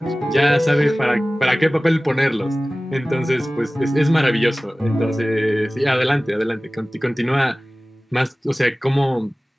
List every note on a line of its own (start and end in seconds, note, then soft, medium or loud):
0.00 0.12 E3 medium
0.06 0.21 F#4 medium
0.21 0.42 D3 medium
0.21 0.36 G#4 medium
0.36 0.49 A4 medium
0.49 0.72 E3 medium
0.49 0.79 B4 medium
0.81 1.03 A3 medium
0.81 4.41 A4 medium
1.11 1.34 G#3 medium
1.42 1.66 F#3 medium
1.74 1.98 E3 medium
2.09 2.32 D3 medium
2.40 2.64 C#3 soft
2.70 2.95 F#3 medium
3.05 3.30 E3 medium
3.39 3.64 D3 medium
3.75 4.51 C#3 medium
4.80 7.98 A2 medium
4.89 8.07 C#4 soft
4.94 5.03 E4 soft
4.98 8.17 A4 soft
5.03 8.22 C#5 soft